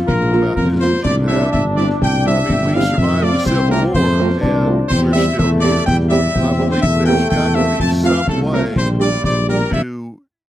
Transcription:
Already playing: F4
0.07 A#1 A#4, concert bass drum, snare
0.21 snare
0.32 A#3 F4, snare
0.56 F2 A#4, concert bass drum, snare
0.80 A#3 F4 C5
1.03 C2 D4 D5, concert bass drum, snare, crash
1.28 G3 C4 E4 E5, snare
1.41 snare
1.52 G1 E5, concert bass drum, snare
1.77 G3 C4 E4 D5, snare
1.89 snare
2.00 C2 G5, concert bass drum, snare
2.14 snare
2.26 G3 C4 E4 E5, snare
2.48 G1, concert bass drum, snare
2.74 G3 C4 E4 F5
2.97 F2 C4 E5, concert bass drum, snare
3.22 A3 C4 F4 D5, snare
3.34 snare
3.46 C2 C4 C5, concert bass drum, snare
3.70 A3 C4 F4 A#4, snare
3.82 snare
3.93 F2 A3 C5, concert bass drum, snare
4.20 A3 C4 F4
4.40 C2 D4, concert bass drum, snare
4.67 A3 C4 F4
4.89 E2 C4 C5, concert bass drum, snare, crash
5.13 G3 C4 G4 E5, snare
5.27 snare
5.38 E2 A3 E5, concert bass drum, snare
5.61 G3 C4 G4 D5, snare
5.76 snare
5.86 E2 G3 G5, concert bass drum, snare
6.00 snare
6.09 G3 C4 G4 E5, snare
6.35 E2 C4, concert bass drum, snare
6.59 G3 C4 G4
6.71 C5
6.82 E2 A3 E5, concert bass drum, snare
7.06 A#3 C4 G4 G5, snare
7.19 snare
7.30 E2 G5, concert bass drum, snare
7.55 A#3 C4 G4 E5, snare
7.67 snare
7.79 F2 A5, concert bass drum, snare
7.92 snare
8.03 A3 C4 F4 F5, snare
8.27 C2 A4, concert bass drum, snare
8.52 A3 C4 F4 A#4
8.75 A#1 G3 C5, concert bass drum, snare, crash
9.00 G3 D4 G4 D5, snare
9.12 snare
9.24 A#1 D5, concert bass drum, snare
9.48 G3 D4 G4 A#4, snare
9.61 snare
9.72 A#1 A#3 E5, concert bass drum, snare

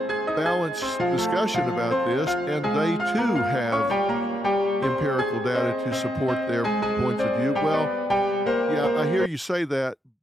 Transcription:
0.09 G#4 G#5 G#6
0.27 D#4 D#5 D#6
0.45 G#4 G#5 G#6
0.82 C4 C5 C6
1.00 F3 F4 F5
1.18 A3 A4 A5
1.54 F3 F4 F5
1.91 C4 C5 C6
2.27 F4 F5 F6
2.63 G#3 G#4 G#5
2.99 F4 F5 F6
3.18 A#3 A#4 A#5
3.35 F4 F5 F6
3.72 C#4 C#5 C#6
3.90 G3 G4 G5
4.09 A#3 A#4 A#5
4.44 G3 G4 G5
4.82 C4 C5 C6
5.18 G#4 G#5 G#6
5.54 C4 C5 D#5
5.91 C4 C5 D#5
6.28 C4 C5 D#5
6.64 G#3 G#4 G#5
6.82 G#3 G#4 G#5
7.19 C4 C5 D5
7.55 G3 G4 G5
7.73 B3 B4 D5
8.10 G3 G4 G5
8.46 A#3 A#4 C5
8.83 A#3 A#4 C5
9.19 A#3 A#4 C5

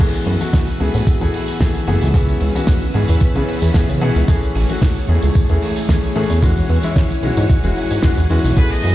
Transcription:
0.00 E3 A3 B3 F#4 G#4 E5 G#5 B5, kick, crash
0.13 tambourine
0.26 F#2, open hi-hat
0.40 E3 A3 B3 F#4, tambourine
0.53 kick, snare, tambourine
0.67 tambourine
0.79 C#2 E3 A3 B3 G#4, open hi-hat
0.94 A2, tambourine
1.07 E2, kick, tambourine
1.21 E2 E3 A3 B3 G#4, tambourine
1.34 open hi-hat
1.48 tambourine
1.60 E3 A3 B3 G#4, kick, snare, tambourine
1.74 tambourine
1.87 F#1 E3 A3 B3 G#4, open hi-hat
2.01 C#2, tambourine
2.14 E3 B3 C#4 G#4 B4, kick, tambourine
2.29 tambourine
2.41 C#2, open hi-hat
2.55 E3 B3 C#4 F#4, tambourine
2.67 kick, snare, tambourine
2.82 tambourine
2.94 G#2 E3 B3 C#4 G#4, open hi-hat
3.08 E2, tambourine
3.20 kick, tambourine
3.35 C#3 E3 B3 C#4 G#4, tambourine
3.48 open hi-hat
3.62 E2, tambourine
3.74 E3 B3 C#4 G#4, kick, snare, tambourine
3.89 C#3, tambourine
4.01 B2 E3 B3 C#4 G#4, open hi-hat
4.16 C#2, tambourine
4.28 E3 A3 C#4 G#4 C#5, kick, tambourine
4.43 tambourine
4.55 A1, open hi-hat
4.69 E3 A3 C#4 F#4, tambourine
4.82 kick, snare, tambourine
4.96 tambourine
5.08 E2 E3 A3 C#4 G#4, open hi-hat
5.22 C#2, tambourine
5.35 E2, kick, tambourine
5.49 E2 E3 A3 C#4 G#4, tambourine
5.62 open hi-hat
5.76 tambourine
5.89 E3 A3 C#4 G#4, kick, snare, tambourine
6.04 tambourine
6.15 A2 E3 A3 C#4 G#4, open hi-hat
6.30 E2, tambourine
6.42 E3 G#3 C#4 E4 F#4 F#5 G#5, kick, tambourine
6.57 tambourine
6.69 E2, open hi-hat
6.83 E3 G#3 C#4 E4, tambourine
6.96 kick, snare, tambourine
7.10 tambourine
7.23 B1 E3 G#3 C#4 F#4, open hi-hat
7.37 G#2, tambourine
7.50 kick, tambourine
7.64 E1 E3 G#3 C#4 F#4, tambourine
7.76 open hi-hat
7.91 G#2, tambourine
8.03 E3 G#3 C#4 F#4, kick, snare, tambourine
8.17 E2, tambourine
8.30 E2 E3 G#3 C#4 F#4, open hi-hat
8.44 B1, tambourine
8.56 E3 A3 B3 E4 F#4 G#4 B4 B5, kick, tambourine
8.71 D#5, tambourine
8.83 F#2, open hi-hat

